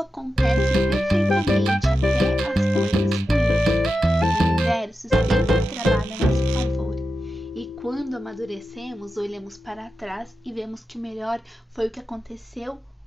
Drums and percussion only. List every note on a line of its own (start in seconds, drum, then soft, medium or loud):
0.38 high timbale medium
0.38 long guiro medium
0.74 high conga medium
0.74 high timbale medium
0.74 short guiro medium
0.92 high conga medium
0.92 high timbale medium
0.92 short guiro medium
1.10 high timbale medium
1.10 long guiro medium
1.47 high conga medium
1.47 high timbale medium
1.47 short guiro medium
1.65 high timbale medium
1.65 short guiro medium
1.83 high timbale medium
1.83 long guiro medium
2.20 high conga medium
2.20 high timbale medium
2.20 short guiro medium
2.38 high timbale medium
2.38 short guiro medium
2.56 high timbale medium
2.56 long guiro medium
2.93 high conga medium
2.93 high timbale medium
2.93 low timbale medium
2.93 short guiro medium
3.11 high timbale medium
3.11 short guiro medium
3.30 high timbale medium
3.30 long guiro medium
3.66 high conga medium
3.66 high timbale medium
3.66 short guiro medium
3.85 high timbale medium
3.85 short guiro medium
4.02 high timbale medium
4.02 long guiro medium
4.40 high conga medium
4.40 high timbale medium
4.40 short guiro medium
4.58 high timbale medium
4.58 short guiro medium
5.13 high conga medium
5.13 high timbale medium
5.13 long guiro medium
5.30 high conga medium
5.30 high timbale medium
5.30 long guiro medium
5.49 high conga medium
5.49 high timbale medium
5.49 long guiro loud
5.85 high conga medium
5.85 high timbale medium
5.85 long guiro medium
6.21 low conga loud
6.21 low timbale loud